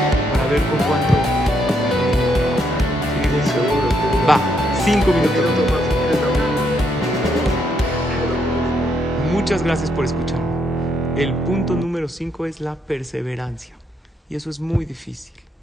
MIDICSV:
0, 0, Header, 1, 5, 480
1, 0, Start_track
1, 0, Tempo, 444774
1, 373, Time_signature, 4, 2, 24, 8
1, 15396, End_track
2, 0, Start_track
2, 0, Title_t, "Lead electric guitar"
2, 0, Program_c, 0, 29
2, 871, Note_on_c, 0, 79, 87
2, 1327, Note_off_c, 0, 79, 0
2, 1351, Note_on_c, 0, 79, 84
2, 1574, Note_off_c, 0, 79, 0
2, 1598, Note_on_c, 0, 74, 86
2, 1812, Note_off_c, 0, 74, 0
2, 1825, Note_on_c, 0, 74, 73
2, 2051, Note_off_c, 0, 74, 0
2, 2062, Note_on_c, 0, 71, 79
2, 2289, Note_off_c, 0, 71, 0
2, 2304, Note_on_c, 0, 71, 99
2, 2763, Note_off_c, 0, 71, 0
2, 3763, Note_on_c, 0, 76, 93
2, 3980, Note_off_c, 0, 76, 0
2, 3997, Note_on_c, 0, 81, 91
2, 4916, Note_off_c, 0, 81, 0
2, 4947, Note_on_c, 0, 81, 74
2, 5172, Note_off_c, 0, 81, 0
2, 5176, Note_on_c, 0, 79, 83
2, 5407, Note_off_c, 0, 79, 0
2, 5423, Note_on_c, 0, 74, 80
2, 5650, Note_off_c, 0, 74, 0
2, 5667, Note_on_c, 0, 71, 91
2, 5893, Note_off_c, 0, 71, 0
2, 5909, Note_on_c, 0, 71, 89
2, 7298, Note_off_c, 0, 71, 0
2, 15396, End_track
3, 0, Start_track
3, 0, Title_t, "Overdriven electric guitar"
3, 0, Program_c, 1, 29
3, 0, Note_on_c, 1, 50, 98
3, 0, Note_on_c, 1, 57, 105
3, 0, Note_on_c, 1, 62, 110
3, 127, Note_off_c, 1, 50, 0
3, 129, Note_off_c, 1, 57, 0
3, 136, Note_off_c, 1, 62, 0
3, 140, Note_on_c, 1, 50, 92
3, 142, Note_on_c, 1, 57, 96
3, 149, Note_on_c, 1, 62, 103
3, 362, Note_off_c, 1, 50, 0
3, 363, Note_off_c, 1, 57, 0
3, 366, Note_off_c, 1, 62, 0
3, 380, Note_on_c, 1, 45, 90
3, 388, Note_on_c, 1, 52, 94
3, 394, Note_on_c, 1, 57, 106
3, 604, Note_off_c, 1, 45, 0
3, 611, Note_off_c, 1, 52, 0
3, 615, Note_off_c, 1, 57, 0
3, 617, Note_on_c, 1, 45, 78
3, 624, Note_on_c, 1, 52, 75
3, 628, Note_on_c, 1, 57, 89
3, 841, Note_off_c, 1, 45, 0
3, 843, Note_off_c, 1, 52, 0
3, 851, Note_off_c, 1, 57, 0
3, 854, Note_on_c, 1, 45, 75
3, 856, Note_on_c, 1, 52, 80
3, 864, Note_on_c, 1, 57, 86
3, 1081, Note_off_c, 1, 45, 0
3, 1088, Note_off_c, 1, 57, 0
3, 1089, Note_off_c, 1, 52, 0
3, 1094, Note_on_c, 1, 45, 86
3, 1101, Note_on_c, 1, 57, 97
3, 1102, Note_on_c, 1, 52, 93
3, 1318, Note_off_c, 1, 45, 0
3, 1322, Note_off_c, 1, 52, 0
3, 1322, Note_off_c, 1, 57, 0
3, 1338, Note_on_c, 1, 47, 82
3, 1340, Note_on_c, 1, 54, 98
3, 1342, Note_on_c, 1, 59, 98
3, 1565, Note_off_c, 1, 47, 0
3, 1567, Note_off_c, 1, 54, 0
3, 1572, Note_off_c, 1, 59, 0
3, 1578, Note_on_c, 1, 47, 91
3, 1580, Note_on_c, 1, 54, 100
3, 1585, Note_on_c, 1, 59, 92
3, 1803, Note_off_c, 1, 47, 0
3, 1805, Note_off_c, 1, 54, 0
3, 1808, Note_off_c, 1, 59, 0
3, 1816, Note_on_c, 1, 47, 81
3, 1818, Note_on_c, 1, 54, 90
3, 1821, Note_on_c, 1, 59, 87
3, 2045, Note_off_c, 1, 47, 0
3, 2051, Note_off_c, 1, 54, 0
3, 2056, Note_off_c, 1, 59, 0
3, 2057, Note_on_c, 1, 47, 75
3, 2064, Note_on_c, 1, 54, 83
3, 2069, Note_on_c, 1, 59, 85
3, 2279, Note_off_c, 1, 47, 0
3, 2283, Note_off_c, 1, 54, 0
3, 2285, Note_off_c, 1, 59, 0
3, 2292, Note_on_c, 1, 40, 91
3, 2300, Note_on_c, 1, 47, 101
3, 2303, Note_on_c, 1, 52, 104
3, 2518, Note_off_c, 1, 40, 0
3, 2527, Note_off_c, 1, 47, 0
3, 2529, Note_off_c, 1, 52, 0
3, 2531, Note_on_c, 1, 40, 72
3, 2540, Note_on_c, 1, 47, 79
3, 2542, Note_on_c, 1, 52, 81
3, 2756, Note_off_c, 1, 40, 0
3, 2762, Note_off_c, 1, 47, 0
3, 2764, Note_off_c, 1, 52, 0
3, 2769, Note_on_c, 1, 40, 84
3, 2775, Note_on_c, 1, 47, 79
3, 2777, Note_on_c, 1, 52, 90
3, 2995, Note_off_c, 1, 40, 0
3, 2998, Note_off_c, 1, 47, 0
3, 2999, Note_off_c, 1, 52, 0
3, 3005, Note_on_c, 1, 50, 85
3, 3011, Note_on_c, 1, 62, 99
3, 3013, Note_on_c, 1, 57, 92
3, 3240, Note_off_c, 1, 50, 0
3, 3248, Note_off_c, 1, 57, 0
3, 3253, Note_on_c, 1, 50, 79
3, 3254, Note_off_c, 1, 62, 0
3, 3261, Note_on_c, 1, 57, 90
3, 3267, Note_on_c, 1, 62, 96
3, 3475, Note_off_c, 1, 50, 0
3, 3478, Note_off_c, 1, 57, 0
3, 3481, Note_off_c, 1, 62, 0
3, 3488, Note_on_c, 1, 50, 84
3, 3491, Note_on_c, 1, 57, 92
3, 3494, Note_on_c, 1, 62, 95
3, 3705, Note_off_c, 1, 50, 0
3, 3714, Note_off_c, 1, 57, 0
3, 3717, Note_off_c, 1, 62, 0
3, 3718, Note_on_c, 1, 50, 78
3, 3727, Note_on_c, 1, 57, 83
3, 3730, Note_on_c, 1, 62, 94
3, 3959, Note_off_c, 1, 50, 0
3, 3964, Note_off_c, 1, 57, 0
3, 3966, Note_off_c, 1, 62, 0
3, 3972, Note_on_c, 1, 50, 81
3, 3977, Note_on_c, 1, 57, 81
3, 3979, Note_on_c, 1, 62, 89
3, 4197, Note_off_c, 1, 50, 0
3, 4200, Note_off_c, 1, 57, 0
3, 4200, Note_off_c, 1, 62, 0
3, 4205, Note_on_c, 1, 45, 87
3, 4211, Note_on_c, 1, 52, 90
3, 4216, Note_on_c, 1, 57, 95
3, 4443, Note_off_c, 1, 45, 0
3, 4443, Note_off_c, 1, 52, 0
3, 4452, Note_off_c, 1, 57, 0
3, 4456, Note_on_c, 1, 45, 78
3, 4456, Note_on_c, 1, 52, 75
3, 4465, Note_on_c, 1, 57, 92
3, 4677, Note_off_c, 1, 45, 0
3, 4681, Note_off_c, 1, 52, 0
3, 4690, Note_off_c, 1, 57, 0
3, 4690, Note_on_c, 1, 45, 83
3, 4694, Note_on_c, 1, 52, 78
3, 4703, Note_on_c, 1, 57, 80
3, 4920, Note_off_c, 1, 45, 0
3, 4921, Note_off_c, 1, 52, 0
3, 4924, Note_off_c, 1, 57, 0
3, 4933, Note_on_c, 1, 45, 86
3, 4934, Note_on_c, 1, 52, 92
3, 4937, Note_on_c, 1, 57, 89
3, 5156, Note_off_c, 1, 45, 0
3, 5158, Note_off_c, 1, 52, 0
3, 5160, Note_off_c, 1, 57, 0
3, 5161, Note_on_c, 1, 47, 98
3, 5166, Note_on_c, 1, 54, 90
3, 5170, Note_on_c, 1, 59, 106
3, 5381, Note_off_c, 1, 47, 0
3, 5385, Note_off_c, 1, 54, 0
3, 5392, Note_off_c, 1, 59, 0
3, 5394, Note_on_c, 1, 47, 97
3, 5398, Note_on_c, 1, 54, 92
3, 5405, Note_on_c, 1, 59, 97
3, 5629, Note_off_c, 1, 47, 0
3, 5632, Note_off_c, 1, 54, 0
3, 5641, Note_off_c, 1, 59, 0
3, 5642, Note_on_c, 1, 47, 70
3, 5645, Note_on_c, 1, 54, 76
3, 5654, Note_on_c, 1, 59, 94
3, 5881, Note_off_c, 1, 47, 0
3, 5889, Note_off_c, 1, 54, 0
3, 5889, Note_off_c, 1, 59, 0
3, 5894, Note_on_c, 1, 47, 77
3, 5902, Note_on_c, 1, 54, 87
3, 5902, Note_on_c, 1, 59, 88
3, 6119, Note_off_c, 1, 47, 0
3, 6123, Note_off_c, 1, 54, 0
3, 6123, Note_off_c, 1, 59, 0
3, 6126, Note_on_c, 1, 40, 82
3, 6134, Note_on_c, 1, 47, 87
3, 6138, Note_on_c, 1, 52, 96
3, 6358, Note_off_c, 1, 40, 0
3, 6364, Note_off_c, 1, 52, 0
3, 6365, Note_off_c, 1, 47, 0
3, 6371, Note_on_c, 1, 40, 82
3, 6377, Note_on_c, 1, 52, 81
3, 6378, Note_on_c, 1, 47, 85
3, 6595, Note_off_c, 1, 47, 0
3, 6596, Note_off_c, 1, 40, 0
3, 6608, Note_off_c, 1, 52, 0
3, 6608, Note_on_c, 1, 47, 83
3, 6609, Note_on_c, 1, 40, 70
3, 6621, Note_on_c, 1, 52, 85
3, 6834, Note_off_c, 1, 47, 0
3, 6836, Note_off_c, 1, 40, 0
3, 6838, Note_on_c, 1, 50, 92
3, 6839, Note_off_c, 1, 52, 0
3, 6844, Note_on_c, 1, 57, 86
3, 6845, Note_on_c, 1, 62, 93
3, 7078, Note_off_c, 1, 50, 0
3, 7084, Note_off_c, 1, 57, 0
3, 7089, Note_off_c, 1, 62, 0
3, 7091, Note_on_c, 1, 50, 81
3, 7097, Note_on_c, 1, 57, 81
3, 7101, Note_on_c, 1, 62, 82
3, 7305, Note_off_c, 1, 50, 0
3, 7308, Note_off_c, 1, 57, 0
3, 7313, Note_off_c, 1, 62, 0
3, 7318, Note_on_c, 1, 50, 88
3, 7321, Note_on_c, 1, 57, 88
3, 7326, Note_on_c, 1, 62, 87
3, 7543, Note_off_c, 1, 50, 0
3, 7547, Note_off_c, 1, 57, 0
3, 7556, Note_on_c, 1, 50, 83
3, 7557, Note_off_c, 1, 62, 0
3, 7560, Note_on_c, 1, 57, 79
3, 7570, Note_on_c, 1, 62, 79
3, 7787, Note_off_c, 1, 50, 0
3, 7792, Note_off_c, 1, 57, 0
3, 7795, Note_off_c, 1, 62, 0
3, 7800, Note_on_c, 1, 50, 74
3, 7805, Note_on_c, 1, 57, 87
3, 7808, Note_on_c, 1, 62, 85
3, 8026, Note_on_c, 1, 40, 86
3, 8032, Note_off_c, 1, 50, 0
3, 8035, Note_off_c, 1, 57, 0
3, 8036, Note_off_c, 1, 62, 0
3, 8051, Note_on_c, 1, 47, 87
3, 8068, Note_on_c, 1, 52, 93
3, 8385, Note_off_c, 1, 40, 0
3, 8390, Note_on_c, 1, 40, 94
3, 8411, Note_off_c, 1, 47, 0
3, 8416, Note_on_c, 1, 47, 87
3, 8434, Note_off_c, 1, 52, 0
3, 8438, Note_on_c, 1, 52, 92
3, 12721, Note_off_c, 1, 40, 0
3, 12747, Note_off_c, 1, 47, 0
3, 12769, Note_off_c, 1, 52, 0
3, 15396, End_track
4, 0, Start_track
4, 0, Title_t, "Picked electric bass"
4, 0, Program_c, 2, 34
4, 133, Note_on_c, 2, 32, 91
4, 317, Note_off_c, 2, 32, 0
4, 379, Note_on_c, 2, 33, 94
4, 577, Note_off_c, 2, 33, 0
4, 622, Note_on_c, 2, 33, 85
4, 818, Note_off_c, 2, 33, 0
4, 873, Note_on_c, 2, 42, 89
4, 1064, Note_off_c, 2, 42, 0
4, 1113, Note_on_c, 2, 33, 85
4, 1304, Note_off_c, 2, 33, 0
4, 1360, Note_on_c, 2, 35, 87
4, 1548, Note_off_c, 2, 35, 0
4, 1585, Note_on_c, 2, 35, 83
4, 1779, Note_off_c, 2, 35, 0
4, 1830, Note_on_c, 2, 45, 88
4, 2022, Note_off_c, 2, 45, 0
4, 2068, Note_on_c, 2, 42, 89
4, 2261, Note_off_c, 2, 42, 0
4, 2303, Note_on_c, 2, 28, 90
4, 2498, Note_off_c, 2, 28, 0
4, 2543, Note_on_c, 2, 28, 82
4, 2738, Note_off_c, 2, 28, 0
4, 2789, Note_on_c, 2, 38, 90
4, 2982, Note_off_c, 2, 38, 0
4, 3018, Note_on_c, 2, 38, 80
4, 3215, Note_off_c, 2, 38, 0
4, 3269, Note_on_c, 2, 38, 93
4, 3462, Note_off_c, 2, 38, 0
4, 3498, Note_on_c, 2, 38, 84
4, 3695, Note_off_c, 2, 38, 0
4, 3749, Note_on_c, 2, 47, 88
4, 3942, Note_off_c, 2, 47, 0
4, 3986, Note_on_c, 2, 32, 82
4, 4180, Note_off_c, 2, 32, 0
4, 4218, Note_on_c, 2, 33, 88
4, 4415, Note_off_c, 2, 33, 0
4, 4460, Note_on_c, 2, 33, 89
4, 4657, Note_off_c, 2, 33, 0
4, 4707, Note_on_c, 2, 42, 84
4, 4901, Note_off_c, 2, 42, 0
4, 4942, Note_on_c, 2, 37, 85
4, 5138, Note_off_c, 2, 37, 0
4, 5176, Note_on_c, 2, 35, 87
4, 5374, Note_off_c, 2, 35, 0
4, 5414, Note_on_c, 2, 35, 83
4, 5613, Note_off_c, 2, 35, 0
4, 5661, Note_on_c, 2, 45, 78
4, 5858, Note_off_c, 2, 45, 0
4, 5902, Note_on_c, 2, 42, 82
4, 6098, Note_off_c, 2, 42, 0
4, 6136, Note_on_c, 2, 28, 91
4, 6335, Note_off_c, 2, 28, 0
4, 6379, Note_on_c, 2, 28, 86
4, 6576, Note_off_c, 2, 28, 0
4, 6621, Note_on_c, 2, 38, 89
4, 6818, Note_off_c, 2, 38, 0
4, 6858, Note_on_c, 2, 38, 83
4, 7056, Note_off_c, 2, 38, 0
4, 7094, Note_on_c, 2, 38, 84
4, 7294, Note_off_c, 2, 38, 0
4, 7334, Note_on_c, 2, 38, 75
4, 7534, Note_off_c, 2, 38, 0
4, 7575, Note_on_c, 2, 47, 79
4, 7775, Note_off_c, 2, 47, 0
4, 7805, Note_on_c, 2, 39, 81
4, 8009, Note_off_c, 2, 39, 0
4, 8056, Note_on_c, 2, 28, 82
4, 8188, Note_off_c, 2, 28, 0
4, 8409, Note_on_c, 2, 28, 84
4, 12698, Note_off_c, 2, 28, 0
4, 15396, End_track
5, 0, Start_track
5, 0, Title_t, "Drums"
5, 134, Note_on_c, 9, 36, 93
5, 242, Note_off_c, 9, 36, 0
5, 374, Note_on_c, 9, 42, 82
5, 376, Note_on_c, 9, 36, 101
5, 482, Note_off_c, 9, 42, 0
5, 484, Note_off_c, 9, 36, 0
5, 617, Note_on_c, 9, 42, 67
5, 618, Note_on_c, 9, 36, 82
5, 725, Note_off_c, 9, 36, 0
5, 725, Note_off_c, 9, 42, 0
5, 856, Note_on_c, 9, 42, 84
5, 862, Note_on_c, 9, 38, 100
5, 964, Note_off_c, 9, 42, 0
5, 970, Note_off_c, 9, 38, 0
5, 1095, Note_on_c, 9, 42, 59
5, 1203, Note_off_c, 9, 42, 0
5, 1338, Note_on_c, 9, 42, 92
5, 1446, Note_off_c, 9, 42, 0
5, 1578, Note_on_c, 9, 42, 64
5, 1580, Note_on_c, 9, 36, 90
5, 1686, Note_off_c, 9, 42, 0
5, 1687, Note_off_c, 9, 36, 0
5, 1823, Note_on_c, 9, 42, 87
5, 1828, Note_on_c, 9, 38, 112
5, 1931, Note_off_c, 9, 42, 0
5, 1936, Note_off_c, 9, 38, 0
5, 2064, Note_on_c, 9, 42, 60
5, 2172, Note_off_c, 9, 42, 0
5, 2301, Note_on_c, 9, 36, 101
5, 2301, Note_on_c, 9, 42, 76
5, 2408, Note_off_c, 9, 42, 0
5, 2409, Note_off_c, 9, 36, 0
5, 2539, Note_on_c, 9, 36, 81
5, 2539, Note_on_c, 9, 42, 62
5, 2647, Note_off_c, 9, 36, 0
5, 2647, Note_off_c, 9, 42, 0
5, 2779, Note_on_c, 9, 42, 76
5, 2785, Note_on_c, 9, 38, 98
5, 2887, Note_off_c, 9, 42, 0
5, 2893, Note_off_c, 9, 38, 0
5, 3017, Note_on_c, 9, 42, 53
5, 3019, Note_on_c, 9, 36, 97
5, 3125, Note_off_c, 9, 42, 0
5, 3127, Note_off_c, 9, 36, 0
5, 3260, Note_on_c, 9, 42, 79
5, 3368, Note_off_c, 9, 42, 0
5, 3496, Note_on_c, 9, 42, 58
5, 3497, Note_on_c, 9, 36, 87
5, 3604, Note_off_c, 9, 42, 0
5, 3605, Note_off_c, 9, 36, 0
5, 3733, Note_on_c, 9, 42, 77
5, 3738, Note_on_c, 9, 38, 109
5, 3841, Note_off_c, 9, 42, 0
5, 3846, Note_off_c, 9, 38, 0
5, 3974, Note_on_c, 9, 42, 58
5, 4081, Note_off_c, 9, 42, 0
5, 4214, Note_on_c, 9, 42, 72
5, 4216, Note_on_c, 9, 36, 99
5, 4322, Note_off_c, 9, 42, 0
5, 4324, Note_off_c, 9, 36, 0
5, 4455, Note_on_c, 9, 42, 61
5, 4456, Note_on_c, 9, 36, 77
5, 4563, Note_off_c, 9, 42, 0
5, 4564, Note_off_c, 9, 36, 0
5, 4696, Note_on_c, 9, 42, 78
5, 4701, Note_on_c, 9, 38, 94
5, 4804, Note_off_c, 9, 42, 0
5, 4809, Note_off_c, 9, 38, 0
5, 4938, Note_on_c, 9, 42, 58
5, 5046, Note_off_c, 9, 42, 0
5, 5177, Note_on_c, 9, 42, 84
5, 5285, Note_off_c, 9, 42, 0
5, 5407, Note_on_c, 9, 42, 64
5, 5413, Note_on_c, 9, 36, 82
5, 5515, Note_off_c, 9, 42, 0
5, 5521, Note_off_c, 9, 36, 0
5, 5655, Note_on_c, 9, 42, 84
5, 5660, Note_on_c, 9, 38, 98
5, 5762, Note_off_c, 9, 42, 0
5, 5768, Note_off_c, 9, 38, 0
5, 5892, Note_on_c, 9, 42, 61
5, 6000, Note_off_c, 9, 42, 0
5, 6134, Note_on_c, 9, 36, 100
5, 6135, Note_on_c, 9, 42, 71
5, 6242, Note_off_c, 9, 36, 0
5, 6243, Note_off_c, 9, 42, 0
5, 6374, Note_on_c, 9, 36, 77
5, 6375, Note_on_c, 9, 42, 57
5, 6481, Note_off_c, 9, 36, 0
5, 6483, Note_off_c, 9, 42, 0
5, 6613, Note_on_c, 9, 42, 78
5, 6618, Note_on_c, 9, 38, 96
5, 6721, Note_off_c, 9, 42, 0
5, 6726, Note_off_c, 9, 38, 0
5, 6851, Note_on_c, 9, 36, 93
5, 6854, Note_on_c, 9, 42, 54
5, 6959, Note_off_c, 9, 36, 0
5, 6962, Note_off_c, 9, 42, 0
5, 7089, Note_on_c, 9, 42, 80
5, 7196, Note_off_c, 9, 42, 0
5, 7330, Note_on_c, 9, 36, 76
5, 7330, Note_on_c, 9, 42, 55
5, 7438, Note_off_c, 9, 36, 0
5, 7438, Note_off_c, 9, 42, 0
5, 7575, Note_on_c, 9, 38, 56
5, 7683, Note_off_c, 9, 38, 0
5, 7697, Note_on_c, 9, 38, 55
5, 7805, Note_off_c, 9, 38, 0
5, 7816, Note_on_c, 9, 38, 76
5, 7924, Note_off_c, 9, 38, 0
5, 7936, Note_on_c, 9, 38, 78
5, 8044, Note_off_c, 9, 38, 0
5, 8049, Note_on_c, 9, 36, 91
5, 8058, Note_on_c, 9, 38, 74
5, 8157, Note_off_c, 9, 36, 0
5, 8166, Note_off_c, 9, 38, 0
5, 8409, Note_on_c, 9, 36, 99
5, 8411, Note_on_c, 9, 49, 79
5, 8517, Note_off_c, 9, 36, 0
5, 8519, Note_off_c, 9, 49, 0
5, 15396, End_track
0, 0, End_of_file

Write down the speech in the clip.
para ver con cuánto. Eh, si digo un seguro, seguro. Va, cinco minutos, más. si quiere también. Por favor, hablando muy lindo. Muchas gracias por escucharme. El punto número cinco es la perseverancia. Y eso es muy difícil.